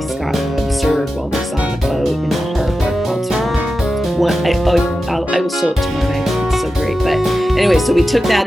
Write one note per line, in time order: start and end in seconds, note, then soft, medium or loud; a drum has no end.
0.00 0.12 C#2 medium
0.00 0.54 C#3 medium
0.00 0.13 C#4 medium
0.00 0.13 F#4 medium
0.00 0.14 A#4 medium
0.00 0.14 C#5 medium
0.08 1.53 C#3 loud
0.08 closed hi-hat medium
0.08 tambourine soft
0.21 0.30 D#2 medium
0.33 0.52 D#2 medium
0.33 0.62 C#4 medium
0.33 0.62 F#4 medium
0.33 0.63 A#4 medium
0.33 0.63 C#5 medium
0.33 snare loud
0.33 closed hi-hat medium
0.33 tambourine medium
0.58 0.77 C#2 medium
0.58 kick medium
0.58 closed hi-hat medium
0.58 tambourine medium
0.70 kick medium
0.70 snare soft
0.70 closed hi-hat soft
0.82 1.01 C#3 loud
0.82 0.90 A#3 medium
0.82 1.12 C#4 medium
0.82 0.91 C#4 medium
0.82 0.90 F#4 medium
0.82 1.12 F#4 medium
0.82 1.12 A#4 medium
0.82 1.12 C#5 medium
0.82 kick medium
0.82 closed hi-hat medium
0.82 tambourine medium
1.07 1.26 C#2 medium
1.07 closed hi-hat medium
1.07 tambourine medium
1.31 1.41 C#2 medium
1.31 1.40 A#3 medium
1.31 1.61 C#4 medium
1.31 1.40 C#4 loud
1.31 1.61 F#4 medium
1.31 1.40 F#4 loud
1.31 1.62 A#4 medium
1.31 1.62 C#5 medium
1.31 snare loud
1.31 closed hi-hat medium
1.31 tambourine loud
1.57 1.66 A1 medium
1.57 1.73 C#4 medium
1.57 1.73 F#4 loud
1.57 1.73 A#4 loud
1.57 kick loud
1.57 closed hi-hat medium
1.57 tambourine soft
1.69 1.79 A#1 medium
1.69 closed hi-hat soft
1.81 2.00 B1 loud
1.81 2.52 B2 medium
1.81 2.10 C#3 medium
1.81 2.11 D#4 medium
1.81 2.11 F#4 medium
1.81 2.11 B4 medium
1.81 2.11 D#5 medium
1.81 kick loud
1.81 closed hi-hat medium
1.81 tambourine loud
2.06 2.44 D#2 medium
2.06 2.32 D#3 medium
2.06 closed hi-hat medium
2.06 tambourine medium
2.31 2.84 F3 medium
2.31 2.60 D#4 medium
2.31 2.60 F#4 medium
2.31 2.61 B4 medium
2.31 2.61 D#5 medium
2.31 snare loud
2.31 closed hi-hat medium
2.31 tambourine medium
2.55 2.74 B1 medium
2.55 kick medium
2.55 closed hi-hat medium
2.55 tambourine soft
2.68 kick medium
2.68 snare soft
2.80 2.99 F#1 medium
2.80 3.06 G#3 loud
2.80 3.09 D#4 medium
2.80 2.88 D#4 medium
2.80 3.10 F#4 medium
2.80 2.88 F#4 loud
2.80 2.88 B4 loud
2.80 3.10 B4 medium
2.80 3.10 D#5 medium
2.80 kick medium
2.80 closed hi-hat medium
2.80 tambourine medium
3.05 3.24 B2 medium
3.05 3.29 F#3 medium
3.05 closed hi-hat medium
3.05 tambourine medium
3.29 3.49 B1 medium
3.29 3.83 A#3 loud
3.29 3.37 B3 loud
3.29 3.59 D#4 medium
3.29 3.38 D#4 medium
3.29 3.38 F#4 loud
3.29 3.59 F#4 medium
3.29 3.59 B4 medium
3.29 3.60 F#5 medium
3.29 snare loud
3.29 closed hi-hat medium
3.29 tambourine medium
3.54 3.73 C2 medium
3.54 3.70 B3 loud
3.54 3.70 D#4 loud
3.54 3.70 F#4 loud
3.54 kick loud
3.54 closed hi-hat medium
3.54 tambourine soft
3.67 closed hi-hat soft
3.79 4.07 C#2 loud
3.79 4.49 C#3 medium
3.79 4.07 G#3 loud
3.79 4.08 C#4 medium
3.79 4.08 F4 medium
3.79 4.09 G#4 medium
3.79 4.09 C#5 medium
3.79 kick loud
3.79 closed hi-hat medium
3.79 tambourine loud
4.04 5.53 F3 loud
4.04 snare soft
4.04 closed hi-hat medium
4.04 tambourine medium
4.16 4.25 D#2 medium
4.28 4.47 D#2 medium
4.28 4.58 C#4 medium
4.28 4.58 F4 medium
4.28 4.58 G#4 medium
4.28 4.58 D#5 medium
4.28 snare loud
4.28 closed hi-hat medium
4.28 tambourine medium
4.53 4.72 C#2 medium
4.53 kick medium
4.53 closed hi-hat medium
4.53 tambourine soft
4.65 kick loud
4.65 snare soft
4.65 closed hi-hat soft
4.77 5.07 C#4 medium
4.77 4.85 C#4 medium
4.77 5.07 F4 medium
4.77 4.86 F4 medium
4.77 4.86 G#4 loud
4.77 5.07 G#4 medium
4.77 5.07 C#5 loud
4.77 kick medium
4.77 closed hi-hat medium
4.77 tambourine medium
4.91 5.00 F2 medium
5.02 5.12 C#2 medium
5.02 closed hi-hat medium
5.02 tambourine medium
5.16 5.25 C#2 medium
5.27 5.56 C#4 medium
5.27 5.35 C#4 medium
5.27 5.56 F4 medium
5.27 5.35 F4 loud
5.27 5.56 G#4 medium
5.27 5.35 G#4 loud
5.27 5.57 C#5 medium
5.52 5.68 C#4 loud
5.52 5.68 F4 loud
5.52 5.68 G#4 loud
5.76 5.95 F#1 loud
5.76 6.06 C#4 medium
5.76 7.46 C#4 medium
5.76 6.29 C#4 medium
5.76 7.46 F#4 medium
5.76 6.06 F#4 medium
5.76 7.46 A#4 loud
5.76 6.06 A#4 medium
5.76 6.06 C#5 loud
5.76 kick loud
5.76 crash medium
5.76 tambourine loud
6.01 6.20 G#1 medium
6.01 kick medium
6.01 snare soft
6.01 closed hi-hat medium
6.01 tambourine medium
6.14 closed hi-hat soft
6.26 6.54 A#1 medium
6.26 6.55 C#4 medium
6.26 6.55 F#4 medium
6.26 6.51 F#4 medium
6.26 6.56 A#4 medium
6.26 6.56 D#5 medium
6.26 snare loud
6.26 closed hi-hat medium
6.26 tambourine medium
6.50 6.63 F#4 loud
6.50 kick medium
6.50 closed hi-hat medium
6.50 tambourine soft
6.63 6.73 C#2 medium
6.63 snare soft
6.75 7.04 F#1 medium
6.75 6.90 C#4 medium
6.75 6.90 F#4 medium
6.75 7.77 F#4 loud
6.75 6.90 A#4 medium
6.75 6.90 C#5 medium
6.75 kick medium
6.75 closed hi-hat medium
6.75 tambourine medium
7.00 7.14 C#4 medium
7.00 7.15 F#4 medium
7.00 7.15 A#4 medium
7.00 7.15 C#5 medium
7.00 kick medium
7.00 closed hi-hat medium
7.00 tambourine medium
7.13 7.22 G#1 medium
7.24 7.34 A#1 medium
7.24 7.54 C#4 medium
7.24 7.54 F#4 medium
7.24 7.55 A#4 medium
7.24 7.55 C#5 medium
7.24 snare loud
7.24 closed hi-hat medium
7.24 tambourine loud
7.49 7.59 A1 medium
7.49 kick loud
7.49 open hi-hat soft
7.49 tambourine soft
7.62 7.71 A#1 medium
7.74 7.93 B1 loud
7.74 8.41 B2 medium
7.74 8.03 B3 medium
7.74 8.41 D#4 medium
7.74 8.04 D#4 medium
7.74 8.41 F#4 medium
7.74 8.04 F#4 medium
7.74 8.24 G#4 loud
7.74 8.41 B4 loud
7.74 8.04 B4 loud
7.74 kick loud
7.74 closed hi-hat medium
7.74 tambourine loud
7.99 8.18 B1 medium
7.99 kick medium
7.99 closed hi-hat medium
7.99 tambourine medium
8.12 closed hi-hat medium
8.23 8.41 C#2 loud
8.23 8.41 B3 medium
8.23 8.41 D#4 medium
8.23 8.41 F#4 medium
8.23 8.41 B4 medium
8.23 snare loud
8.23 closed hi-hat medium
8.23 tambourine medium